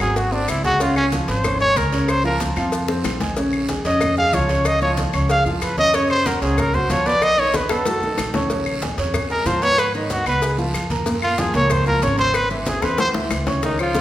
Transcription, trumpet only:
0.01 0.18 G#4 loud
0.17 0.34 F#4 medium
0.33 0.51 D4 medium
0.49 0.64 E4 medium
0.65 0.83 F#4 loud
0.81 0.96 F4 loud
0.97 1.06 C#4 loud
1.29 1.59 C5 medium
1.60 1.79 C#5 loud
1.77 2.11 A#4 medium
2.09 2.25 C5 loud
2.25 2.40 A#4 loud
3.86 4.16 D#5 loud
4.18 4.35 F5 loud
4.34 4.68 C#5 medium
4.67 4.82 D#5 loud
4.82 4.92 C#5 medium
5.30 5.45 F5 loud
5.47 5.63 G#4 medium
5.62 5.78 B4 medium
5.79 5.96 D#5 loud
5.95 6.10 C#5 loud
6.10 6.28 C5 loud
6.27 6.42 A#4 medium
6.42 6.61 G#4 medium
6.59 6.76 A#4 loud
6.75 6.92 C5 loud
6.91 7.08 C#5 medium
7.07 7.25 D5 loud
7.23 7.41 D#5 loud
7.39 7.57 C#5 loud
7.56 7.72 B4 medium
7.71 8.51 A4 loud
9.31 9.48 A#4 loud
9.47 9.64 C5 loud
9.62 9.80 C#5 loud
9.79 9.94 B4 loud
9.95 10.11 D#4 soft
10.11 10.26 F#4 loud
10.27 10.57 B4 loud
11.23 11.40 F4 loud
11.39 11.55 G#4 medium
11.55 11.73 C#5 loud
11.72 11.87 C5 loud
11.87 12.05 A#4 loud
12.03 12.18 C#5 medium
12.19 12.37 C5 loud
12.35 12.51 B4 loud
12.52 12.68 E4 medium
12.68 12.85 G#4 medium
12.84 12.99 B4 medium
13.00 13.09 C5 loud
13.64 13.79 D#4 medium
13.81 14.00 F4 medium

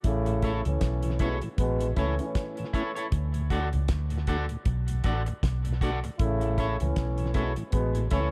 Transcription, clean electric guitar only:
0.43 0.60 E4 medium
0.43 0.60 A4 medium
0.43 0.61 C#5 medium
1.20 1.37 E4 medium
1.20 1.37 A4 medium
1.20 1.38 C#5 medium
1.97 2.13 E4 medium
1.97 2.14 A4 medium
1.97 2.14 C#5 loud
2.73 2.90 E4 medium
2.73 2.91 A4 medium
2.73 2.91 C#5 loud
2.95 3.06 E4 medium
2.95 3.06 A4 medium
2.95 3.05 C#5 medium
3.51 3.67 F#4 medium
3.51 3.68 A4 medium
3.51 3.68 D5 medium
4.28 4.44 F#4 medium
4.28 4.44 A4 medium
4.28 4.45 D5 loud
5.04 5.21 F#4 medium
5.04 5.21 A4 medium
5.04 5.22 D5 loud
5.26 muted clean electric guitar stroke soft
5.81 5.98 F#4 medium
5.81 5.98 A4 medium
5.81 5.99 D5 loud
6.04 muted clean electric guitar stroke medium
6.58 6.75 E4 medium
6.58 6.75 A4 medium
6.58 6.76 C#5 loud
7.34 7.51 E4 medium
7.34 7.52 A4 medium
7.34 7.52 C#5 medium
8.11 8.28 E4 medium
8.11 8.28 A4 medium
8.11 8.29 C#5 medium

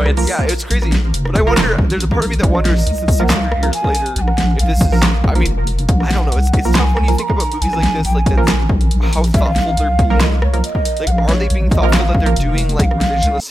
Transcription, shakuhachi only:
2.44 2.58 D5 loud
2.58 3.25 D#5 loud
3.23 3.32 F#5 medium
3.30 3.73 F5 loud
3.74 4.13 G#5 loud
4.17 4.22 G#5 loud
4.21 4.57 F#5 loud
4.60 5.20 F5 loud
5.89 6.64 F#5 loud
6.69 6.77 A#5 medium
6.75 7.20 G#5 loud
7.18 7.24 C6 loud
7.23 7.63 A#5 loud
7.62 8.04 G#5 loud
8.05 8.17 G5 loud
8.17 8.66 G#5 loud
9.34 9.46 E5 loud
9.46 10.22 F5 loud
10.21 10.42 D#5 loud
10.43 10.62 C#5 medium
10.64 11.09 D#5 loud
11.07 11.12 F#5 loud
11.11 11.28 F5 loud
11.29 11.69 C#5 medium
11.72 11.95 D#5 loud
11.94 12.58 F5 loud
12.79 12.85 F#5 loud
12.84 13.40 F5 loud

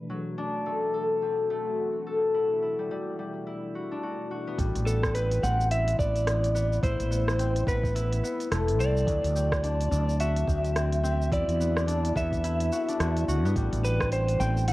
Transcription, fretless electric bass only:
4.59 4.73 A1 loud
4.75 5.40 A1 medium
5.43 5.96 A1 loud
5.99 6.80 A1 medium
6.83 6.97 A1 loud
7.00 7.64 A1 medium
7.67 8.20 A1 medium
8.51 8.79 E1 medium
8.79 9.04 C2 medium
9.07 9.21 D2 loud
9.24 9.89 D2 medium
9.91 10.45 D2 loud
10.48 11.29 D2 medium
11.32 11.46 E2 loud
11.48 12.13 E2 medium
12.16 12.69 E2 loud
13.00 13.24 E2 medium
13.28 13.45 D2 medium
13.45 13.54 G2 loud
13.56 13.70 A1 loud
13.72 14.37 A1 medium
14.40 14.72 A1 loud

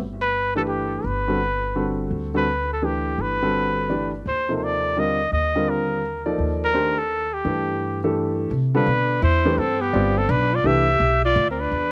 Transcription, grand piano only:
0.55 1.02 E3 medium
0.55 1.01 A3 medium
0.55 1.01 D4 medium
0.55 1.02 G4 medium
0.55 1.02 B4 medium
1.28 1.39 D3 medium
1.28 1.39 G3 soft
1.28 1.39 C4 soft
1.28 1.39 F#4 medium
1.28 1.39 A4 medium
1.75 2.30 D3 soft
1.75 2.30 G3 soft
1.75 2.30 C4 soft
1.75 2.30 F#4 soft
1.75 2.30 A4 medium
2.34 2.45 D3 medium
2.34 2.46 G3 soft
2.34 2.46 C4 medium
2.34 2.46 F#4 soft
2.34 2.46 A4 medium
2.82 3.37 E3 soft
2.82 3.37 A3 soft
2.82 3.37 D4 soft
2.82 3.37 G4 soft
2.82 3.37 B4 soft
3.42 3.87 D3 medium
3.42 3.87 G3 soft
3.42 3.87 C4 medium
3.42 3.88 F#4 medium
3.42 3.88 A4 medium
3.89 4.10 E3 soft
3.89 4.10 A3 soft
3.89 4.10 D4 soft
3.89 4.10 G4 soft
3.89 4.10 D5 soft
4.49 4.94 C3 soft
4.49 4.94 F3 soft
4.49 4.94 A#3 soft
4.49 4.94 D#4 soft
4.49 4.94 A4 soft
4.97 5.17 D3 soft
4.97 5.17 G3 soft
4.97 5.17 C4 soft
4.97 5.18 F4 soft
4.97 5.18 A#4 medium
5.55 6.01 D3 medium
5.55 6.01 G3 medium
5.55 6.01 C4 medium
5.55 6.01 F4 medium
5.55 6.01 A#4 medium
6.26 6.71 F3 medium
6.26 6.71 A#3 medium
6.26 6.72 D#4 medium
6.26 6.71 A4 medium
6.26 6.72 D5 medium
6.73 6.95 D#3 medium
6.73 6.95 A3 soft
6.73 6.95 D4 medium
6.73 6.95 G4 medium
6.73 6.95 C5 medium
7.44 7.99 E3 soft
7.44 7.99 A3 soft
7.44 7.99 D4 soft
7.44 7.99 G4 soft
7.44 7.99 B4 medium
8.04 8.49 E3 medium
8.04 8.49 A3 medium
8.04 8.49 D4 medium
8.04 8.49 G4 medium
8.04 8.50 A4 medium
8.74 8.86 D3 medium
8.74 8.86 G3 medium
8.74 8.86 C4 medium
8.74 8.86 F4 medium
8.74 8.86 A4 medium
9.45 9.57 E3 medium
9.45 9.57 A3 medium
9.45 9.57 D4 medium
9.45 9.57 G4 medium
9.45 9.57 B4 medium
9.93 10.15 G3 medium
9.93 10.15 C4 medium
9.93 10.15 F4 medium
9.93 10.15 B4 medium
9.93 10.15 D5 medium
10.64 10.86 E3 medium
10.64 10.85 A3 medium
10.64 10.86 D4 medium
10.64 10.86 G4 medium
10.64 10.86 B4 medium

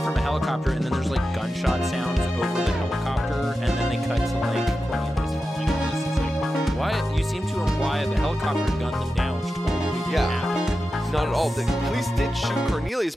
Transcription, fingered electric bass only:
0.00 0.12 D#3 medium
0.16 0.27 D#2 loud
0.30 0.39 D#2 loud
0.42 0.61 D#3 loud
0.67 0.87 D#3 loud
0.91 1.11 E2 medium
1.17 1.36 F2 loud
1.42 1.53 F3 loud
1.55 1.64 F3 medium
1.67 1.87 F2 medium
1.92 2.02 F3 loud
2.06 2.15 F3 loud
2.17 2.37 F2 medium
2.42 2.62 F3 loud
2.67 2.87 F2 loud
2.93 3.12 A1 loud
3.17 3.37 A#1 loud
3.42 3.53 A#2 loud
3.55 3.64 A#2 medium
3.68 3.87 A#1 loud
3.92 4.03 A#2 loud
4.05 4.15 A#2 medium
4.17 4.37 A#1 loud
4.43 4.62 A#2 loud
4.68 4.88 A#1 medium
4.92 5.12 D2 loud
5.18 5.37 D#2 loud
5.42 5.53 D#3 loud
5.56 5.65 D#3 loud
5.67 5.87 D#2 loud
5.93 6.03 D#3 loud
6.06 6.15 D#3 loud
6.17 6.37 D#2 loud
6.42 6.62 D#3 loud
6.68 6.88 D#2 loud
6.92 7.32 G#1 loud
7.43 7.53 G#2 loud
7.56 7.66 G#2 loud
7.68 7.88 G#1 loud
7.93 8.03 G#2 loud
8.06 8.15 G#2 loud
8.17 8.37 G#1 loud
8.43 8.63 G#2 loud
8.68 8.88 D#2 medium
8.93 9.13 E1 medium
9.18 9.38 F2 loud
9.43 9.54 F3 loud
9.56 9.66 F3 medium
9.68 9.88 F2 loud
9.92 10.03 F3 loud
10.06 10.15 F3 loud
10.18 10.38 F2 loud
10.43 10.63 F3 loud
10.68 10.88 F2 loud
10.93 11.13 A1 medium
11.18 11.38 A#1 loud
11.43 11.54 A#2 loud
11.56 11.66 A#2 loud
11.68 11.88 A#1 loud
11.93 12.04 A#2 medium
12.06 12.16 A#2 loud
12.18 12.38 A#1 loud
12.43 12.63 A#2 loud
12.69 12.88 A#1 medium

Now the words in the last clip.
from a helicopter, and then there's like gunshot sounds over the helicopter, and then they cut to like Cornelius falling and all this. And it's like, what? You seem to imply the helicopter gunned them down, which totally didn't Yeah. happen. Not at all. The police did shoot Cornelius,